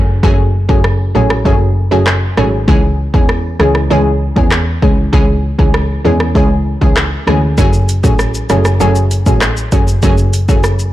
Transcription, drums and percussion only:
0.23 kick
0.69 kick
0.84 cross-stick
1.30 cross-stick
1.45 kick
2.07 cross-stick, clap
2.37 cross-stick
2.68 kick
3.14 kick
3.29 cross-stick
3.60 cross-stick
3.75 cross-stick
4.36 kick
4.51 cross-stick, clap
4.82 kick
5.13 kick
5.59 kick
5.74 cross-stick
6.20 cross-stick
6.35 kick
6.82 kick
6.97 cross-stick, clap
7.27 cross-stick
7.58 kick, shaker
7.73 shaker
7.89 closed hi-hat, shaker
8.04 kick, shaker
8.19 cross-stick, shaker
8.35 shaker
8.50 cross-stick, closed hi-hat, shaker
8.65 cross-stick, shaker
8.81 shaker
8.96 shaker
9.11 closed hi-hat, shaker
9.26 kick, shaker
9.41 cross-stick, clap, shaker
9.57 shaker
9.72 kick, closed hi-hat, shaker
9.88 shaker
10.03 kick, shaker
10.18 shaker
10.33 closed hi-hat, shaker
10.49 kick, shaker
10.64 cross-stick, shaker
10.79 shaker

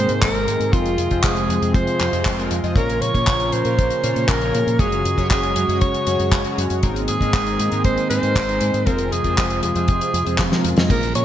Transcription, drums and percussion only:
0.09 closed hi-hat
0.22 kick, clap, closed hi-hat
0.35 closed hi-hat
0.48 closed hi-hat
0.61 closed hi-hat
0.73 kick, closed hi-hat
0.86 closed hi-hat
0.98 closed hi-hat
1.11 kick, closed hi-hat
1.24 kick, clap, closed hi-hat
1.36 closed hi-hat
1.50 closed hi-hat
1.62 closed hi-hat
1.74 kick, closed hi-hat
1.87 closed hi-hat
2.00 clap, closed hi-hat
2.13 closed hi-hat
2.25 kick, clap, closed hi-hat
2.39 closed hi-hat
2.51 closed hi-hat
2.64 closed hi-hat
2.76 kick, closed hi-hat
2.90 closed hi-hat
3.02 closed hi-hat
3.15 kick, closed hi-hat
3.27 kick, clap, closed hi-hat
3.40 closed hi-hat
3.52 closed hi-hat
3.65 closed hi-hat
3.79 kick, closed hi-hat
3.90 closed hi-hat
4.04 closed hi-hat
4.16 closed hi-hat
4.29 kick, clap, closed hi-hat
4.42 closed hi-hat
4.55 closed hi-hat
4.68 closed hi-hat
4.79 kick, closed hi-hat
4.92 closed hi-hat
5.05 closed hi-hat
5.18 kick, closed hi-hat
5.31 kick, clap, closed hi-hat
5.43 closed hi-hat
5.56 closed hi-hat
5.69 closed hi-hat
5.81 kick, closed hi-hat
5.94 closed hi-hat
6.07 closed hi-hat
6.20 closed hi-hat
6.32 kick, clap, closed hi-hat
6.44 closed hi-hat
6.58 closed hi-hat
6.70 closed hi-hat
6.83 kick, closed hi-hat
6.96 closed hi-hat
7.08 closed hi-hat
7.21 kick, closed hi-hat
7.34 kick, clap, closed hi-hat
7.47 closed hi-hat
7.59 closed hi-hat
7.72 closed hi-hat
7.84 kick, closed hi-hat
7.98 closed hi-hat
8.11 closed hi-hat
8.23 closed hi-hat
8.35 kick, clap, closed hi-hat
8.49 closed hi-hat
8.61 closed hi-hat
8.74 closed hi-hat
8.87 kick, closed hi-hat
8.98 closed hi-hat
9.12 closed hi-hat
9.24 kick, closed hi-hat
9.37 kick, clap, closed hi-hat
9.50 closed hi-hat
9.63 closed hi-hat
9.75 closed hi-hat
9.88 kick, closed hi-hat
10.01 closed hi-hat
10.14 closed hi-hat
10.26 closed hi-hat
10.38 kick, snare, clap, closed hi-hat
10.52 snare, closed hi-hat
10.64 closed hi-hat
10.76 snare, closed hi-hat
10.90 kick, closed hi-hat, crash
11.03 closed hi-hat
11.15 closed hi-hat

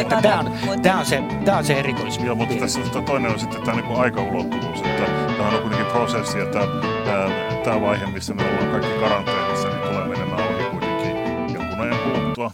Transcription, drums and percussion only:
0.08 high conga
0.18 low agogo, shekere
0.40 high conga, low conga, shekere
0.62 low agogo, shekere
0.85 high conga, shekere
0.97 high conga, low agogo
1.07 low conga, shekere
1.30 low conga, low agogo, shekere
1.52 low agogo, shekere
1.75 shekere
1.87 high conga
1.97 low agogo, shekere
2.18 high conga, low conga, shekere
2.40 low agogo, shekere
2.62 high conga, shekere
2.75 high conga, low agogo
2.85 low conga, shekere
3.07 low conga, low agogo, shekere
3.28 low agogo, shekere
3.42 high conga
3.51 shekere
3.64 high conga
3.73 low agogo, shekere
3.95 high conga, low conga, shekere
4.17 low agogo, shekere
4.39 high conga, shekere
4.52 high conga, low agogo
4.61 shekere
4.83 low conga, low agogo, shekere
5.05 low agogo, shekere
5.18 high conga
5.28 high conga, shekere
5.50 low agogo, shekere
5.72 low conga, shekere
5.94 low agogo, shekere
6.17 shekere
6.28 low agogo
6.39 shekere
6.51 high conga
6.60 low conga, low agogo, shekere
6.73 high conga, shekere
6.82 low agogo, shekere
6.95 high conga
7.05 high conga, shekere
7.26 low agogo, shekere
7.50 low conga, shekere
7.72 low agogo, shekere
7.94 shekere
8.06 low agogo
8.16 shekere
8.28 high conga
8.39 low conga, low agogo, shekere
8.50 high conga, shekere
8.60 low agogo, shekere
8.73 high conga
8.82 high conga, shekere
9.04 low agogo, shekere
9.26 shekere
9.49 low agogo, shekere
9.71 high conga, shekere
9.83 low agogo
9.93 shekere
10.06 high conga
10.15 low conga, low agogo, shekere
10.28 high conga, shekere
10.38 low agogo, shekere
10.50 high conga
10.59 shekere
10.72 low conga, shekere
10.82 low agogo, shekere
11.04 low conga, shekere
11.16 shekere
11.26 low agogo, shekere
11.48 high conga, shekere
11.60 low agogo, shekere
11.71 shekere
11.82 high conga
11.92 low conga, low agogo, shekere
12.04 high conga, shekere
12.14 low agogo, shekere
12.26 high conga

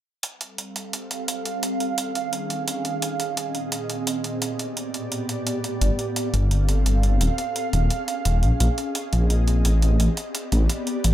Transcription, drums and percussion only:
0.23 closed hi-hat
0.41 closed hi-hat
0.58 closed hi-hat
0.76 closed hi-hat
0.93 closed hi-hat
1.11 closed hi-hat
1.28 closed hi-hat
1.46 closed hi-hat
1.63 closed hi-hat
1.80 closed hi-hat
1.98 closed hi-hat
2.15 closed hi-hat
2.33 closed hi-hat
2.50 closed hi-hat
2.68 closed hi-hat
2.85 closed hi-hat
3.02 closed hi-hat
3.20 closed hi-hat
3.37 closed hi-hat
3.55 closed hi-hat
3.72 closed hi-hat
3.90 closed hi-hat
4.07 closed hi-hat
4.24 closed hi-hat
4.42 closed hi-hat
4.59 closed hi-hat
4.77 closed hi-hat
4.94 closed hi-hat
5.12 closed hi-hat
5.29 closed hi-hat
5.47 closed hi-hat
5.64 closed hi-hat
5.81 closed hi-hat
5.99 closed hi-hat
6.16 closed hi-hat
6.34 closed hi-hat
6.51 closed hi-hat
6.69 closed hi-hat
6.86 closed hi-hat
7.03 closed hi-hat
7.21 closed hi-hat
7.38 closed hi-hat
7.56 closed hi-hat
7.73 closed hi-hat
7.90 closed hi-hat
8.08 closed hi-hat
8.25 closed hi-hat
8.43 closed hi-hat
8.60 closed hi-hat
8.78 closed hi-hat
8.95 closed hi-hat
9.13 closed hi-hat
9.30 closed hi-hat
9.48 closed hi-hat
9.65 closed hi-hat
9.82 closed hi-hat
10.00 closed hi-hat
10.17 closed hi-hat
10.35 closed hi-hat
10.52 closed hi-hat
10.69 closed hi-hat
10.87 closed hi-hat
11.04 closed hi-hat

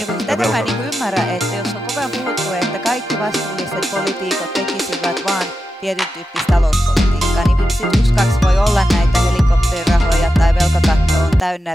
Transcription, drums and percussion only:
0.20 snare
0.44 open hi-hat
0.68 snare
0.92 open hi-hat
1.16 snare
1.41 open hi-hat
1.65 snare
1.89 open hi-hat
2.02 open hi-hat
2.13 snare
2.37 open hi-hat
2.62 snare
2.86 snare, open hi-hat
3.10 snare
3.34 snare, open hi-hat
3.58 snare
3.83 snare, open hi-hat
4.07 snare
4.31 snare, open hi-hat
4.55 snare
4.68 snare
4.79 snare, open hi-hat
4.92 snare
5.04 snare
5.17 snare
5.28 snare, open hi-hat
5.41 snare
6.00 clap
6.38 clap
6.49 kick
6.73 open hi-hat
6.97 kick, snare
7.21 open hi-hat
7.45 kick
7.70 open hi-hat
7.93 kick, snare
8.18 open hi-hat
8.42 kick
8.67 open hi-hat
8.90 kick, snare
9.15 open hi-hat
9.39 kick
9.63 open hi-hat
9.76 open hi-hat
9.87 kick, snare
10.00 snare
10.12 open hi-hat
10.36 kick
10.60 open hi-hat
10.84 kick, snare
11.09 open hi-hat
11.33 kick

